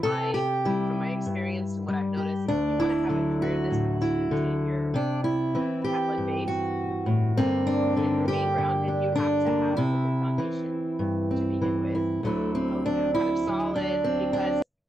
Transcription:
0.03 C3 A4
0.34 G4
0.65 G3 E4
1.26 G2
1.88 G3
2.17 G4
2.48 D2 D4
2.80 E4
3.09 D3 F#3
3.42 F#4
3.70 A2
4.02 E4
4.31 D3
4.94 C3 D4
5.24 E4
5.55 E3 C4
5.84 G4
6.17 G2
6.48 F#4
7.06 A2
7.37 G2 D3 A#3 C4
7.67 D4
7.97 D3 A#3
8.28 G4
8.58 D3
8.88 D4
9.15 D3 D4
9.46 A#3
9.77 C3 E4
10.38 E3 C4
10.99 G2
11.31 C4
11.62 E3
11.95 E4
12.23 D2 D3 F#3 A3 E4
12.55 C4
12.86 D4
13.14 E4
13.48 F#3
13.75 D4
14.04 C4
14.33 D4

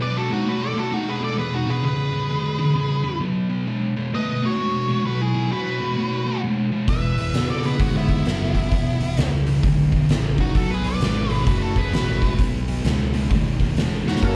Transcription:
0.01 B2 G#3 B4 D5
0.17 F#4 A4
0.29 B2 G#3 F#4
0.34 D#4
0.46 B2 A3 B4
0.50 F#4
0.63 A4 D5
0.75 B2 A3 A4
0.80 F#4
0.92 B2 G#3 D#4 F#4
1.08 G#4 B4
1.21 B2 G#3 A4 D5
1.38 E2 B2 G#4 B4
1.54 D#4 F#4
1.67 E2 B2 G#4 B4
1.84 E2 C#3 G#4 B4
2.13 E2 C#3
2.29 E2 D3
2.58 E2 D3
2.75 E2 C#3
3.04 E2 C#3
3.21 B2 F#3
3.50 B2 F#3
3.68 B2 G#3
3.96 B2 G#3
4.14 B2 A3 B4 D#5
4.42 B2 A3 F#4 C#5
4.58 B2 G#3
4.88 B2 G#3
5.05 B2 F#3 F#4 B4
5.21 E4 G#4
5.34 B2 F#3
5.51 B2 G#3 F#4 B4
5.80 B2 G#3
5.97 B2 A3
6.26 B2 A3
6.44 B2 G#3
6.72 B2 G#3
6.88 E2 B2 B4 E5, kick, open hi-hat
7.18 E2 B2, open hi-hat
7.34 E2 B2 C#3, snare, open hi-hat
7.50 A4 D5
7.63 E2 C#3 G#4 B4, open hi-hat
7.80 E2 G#2 D3 B3 F#4, kick, open hi-hat
7.96 B3 E4
8.09 E2 D3, kick, open hi-hat
8.25 E2 F#2 C#3, snare, open hi-hat
8.54 E2 C#3, kick, open hi-hat
8.71 E2 B2, kick, open hi-hat
9.01 E2 B2, muted fingered electric bass stroke, open hi-hat
9.17 C#2 E2 C#3, snare, open hi-hat
9.47 E2 C#3, open hi-hat
9.62 B1 E2 D3, kick, open hi-hat
9.92 E2 D3, kick, open hi-hat
10.09 A1 E2 C#3, snare, open hi-hat
10.38 E2 C#3 D#4 F#4, kick, open hi-hat
10.55 B1 B2 F#3 F#4 A4, kick, open hi-hat
10.70 G#4 B4
10.84 B2 F#3 D5, open hi-hat
10.89 B4
11.01 G#1 B2 G#3, snare, open hi-hat
11.30 B2 G#3 G#4 B4, open hi-hat
11.46 F#1 B2 A3 F#4 B4, kick, open hi-hat
11.62 F#4 A4
11.76 B2 A3 G#4 B4, kick, open hi-hat
11.92 A1 B2 G#3 F#4 B4, snare, open hi-hat
12.21 B2 G#3, kick, open hi-hat
12.39 B1 B2 F#3, kick, open hi-hat
12.68 B2 F#3, open hi-hat
12.84 C#2 B2 G#3, snare, open hi-hat
13.14 B2 G#3, open hi-hat
13.31 D#2 B2 A3, kick, open hi-hat
13.60 B2 A3, kick, open hi-hat
13.77 E2 B2 G#3, snare, open hi-hat
14.05 B2 G#3 D#4 F#4, snare
14.16 snare
14.22 F#2 C#3 A#3 C#4 F#4 A4 A#4, kick, open hi-hat

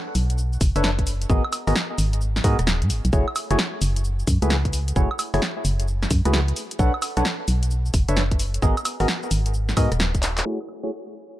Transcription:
0.15 B1, open hi-hat, cabasa
0.30 closed hi-hat, cabasa
0.38 cabasa
0.53 cabasa
0.61 F#1, kick, open hi-hat, cabasa
0.76 F#1 D4 A4 B4 C#5 E5, closed hi-hat, cabasa
0.84 snare, cabasa
0.99 kick, closed hi-hat
1.07 open hi-hat, cabasa
1.22 closed hi-hat, cabasa
1.30 G#1 B3 F#4 G#4 A#4 D#5, kick, cabasa
1.44 high woodblock
1.53 open hi-hat, cabasa, high woodblock
1.67 G#1 B3 F#4 G#4 A#4 D#5, cross-stick, open hi-hat, cabasa
1.75 snare, cabasa
1.98 G#1, open hi-hat, cabasa
2.13 closed hi-hat, cabasa
2.21 cabasa
2.36 snare, cabasa
2.44 G#2 B3 F#4 G#4 A#4 D#5, kick, open hi-hat, cabasa
2.59 D#1, cross-stick, closed hi-hat, cabasa
2.67 snare, cabasa
2.82 G#2, closed hi-hat
2.90 G#1, open hi-hat, cabasa
3.05 B1, closed hi-hat, cabasa
3.13 F#1 A3 E4 F#4 G#4 C#5, kick, cabasa
3.28 high woodblock
3.36 open hi-hat, cabasa, high woodblock
3.51 F#1 A3 E4 F#4 G#4 C#5, cross-stick, closed hi-hat, cabasa
3.59 snare, cabasa
3.82 F#1, open hi-hat, cabasa
3.96 closed hi-hat, cabasa
4.04 cabasa
4.19 cabasa
4.27 F#2, kick, open hi-hat, cabasa
4.42 C#2 A3 E4 F#4 G#4 B4, closed hi-hat, cabasa
4.50 snare, cabasa
4.65 kick, closed hi-hat
4.73 open hi-hat, cabasa
4.88 closed hi-hat, cabasa
4.96 F#1 A3 E4 F#4 G#4 C#5, kick, cabasa
5.11 high woodblock
5.19 open hi-hat, cabasa, high woodblock
5.34 F#1 A3 E4 F#4 G#4 C#5, cross-stick, open hi-hat, cabasa
5.42 snare, cabasa
5.65 F#1, open hi-hat, cabasa
5.80 closed hi-hat, cabasa
5.88 cabasa
6.03 snare, cabasa
6.11 F#2, kick, open hi-hat, cabasa
6.25 C#2 A3 E4 F#4 G#4 B4, cross-stick, closed hi-hat, cabasa
6.33 snare, cabasa
6.48 closed hi-hat
6.56 open hi-hat, cabasa
6.71 closed hi-hat, cabasa
6.79 B1 D4 A4 B4 C#5 F#5, kick, cabasa
6.94 high woodblock
7.02 open hi-hat, cabasa, high woodblock
7.17 B1 D4 A4 B4 C#5 F#5, cross-stick, closed hi-hat, cabasa
7.25 snare, cabasa
7.48 B1, open hi-hat, cabasa
7.63 closed hi-hat, cabasa
7.71 cabasa
7.86 cabasa
7.94 F#1, kick, open hi-hat, cabasa
8.09 F#1 D4 A4 B4 C#5 E5, closed hi-hat, cabasa
8.17 snare, cabasa
8.31 kick, closed hi-hat
8.39 open hi-hat, cabasa
8.54 closed hi-hat, cabasa
8.62 G#1 B3 F#4 G#4 A#4 D#5, kick, cabasa
8.77 closed hi-hat, cabasa, high woodblock
8.85 open hi-hat, cabasa, high woodblock
9.00 G#1 B3 F#4 G#4 A#4 D#5, cross-stick, open hi-hat, cabasa
9.08 snare, cabasa
9.23 cabasa
9.31 G#1, open hi-hat, cabasa
9.46 closed hi-hat, cabasa
9.54 cabasa
9.69 snare, cabasa
9.77 G#2 B3 F#4 G#4 A#4 D#5, kick, open hi-hat, cabasa, high woodblock
9.92 D#1, cross-stick, closed hi-hat, cabasa
10.00 snare, cabasa
10.15 kick, closed hi-hat, cabasa
10.23 clap, open hi-hat, cabasa
10.38 clap, closed hi-hat, cabasa
10.46 A3 E4 F#4 G#4 C#5
10.61 high woodblock
10.69 high woodblock
10.83 A3 E4 F#4 G#4 C#5, closed hi-hat
11.29 closed hi-hat

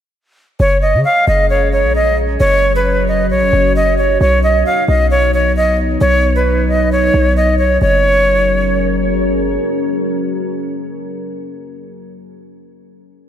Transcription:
0.60 F#1 F#3 C#4 G#4 C#5 A#5
0.82 D#5
0.94 C#3
1.05 F5
1.28 F#1 D#5
1.50 C#5
1.72 C#5
1.85 A#1
1.95 D#5
2.40 F#1 F#4 C#5
2.76 B4
3.08 D#5
3.30 A#1 C#5
3.42 F#1
3.53 F#1
3.76 D#5
3.98 C#5
4.21 B1 B3 D#4 C#5
4.43 D#5
4.66 F5
4.88 B1 D#5
5.11 C#5
5.34 C#5
5.57 D#5
6.01 B1 C#5
6.36 B4
6.69 D#5
6.92 C#5
7.14 B1
7.37 D#5
7.59 C#5
7.82 F#1 F#3 C#4 G#4 A#4 C#5

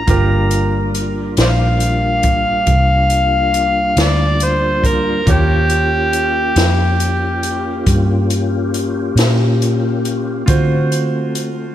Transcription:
Already playing: A#5
0.06 G1 G3 A#3 D4 F4 G4, kick, closed hi-hat
0.10 A#4
0.51 closed hi-hat
0.95 closed hi-hat
1.37 A#1 C5 D5 F5, snare, closed hi-hat
1.80 closed hi-hat
2.23 kick, closed hi-hat
2.67 C2, kick, closed hi-hat
3.10 closed hi-hat
3.54 closed hi-hat
3.97 D2, snare, closed hi-hat
4.02 D5
4.40 C5, closed hi-hat
4.84 A#4, kick, closed hi-hat
5.26 D#2 A#3 C#4 F4 G4 C#5, kick, closed hi-hat
5.31 G4
5.70 closed hi-hat
6.13 closed hi-hat
6.56 F2, snare, closed hi-hat
7.00 closed hi-hat
7.43 closed hi-hat
7.87 G2, kick, closed hi-hat
8.30 closed hi-hat
8.74 closed hi-hat
9.16 A#2, snare, closed hi-hat
9.62 closed hi-hat
10.05 closed hi-hat
10.46 D3 A3 C4 F4 F#4 C5, kick, closed hi-hat
10.92 closed hi-hat
11.35 closed hi-hat

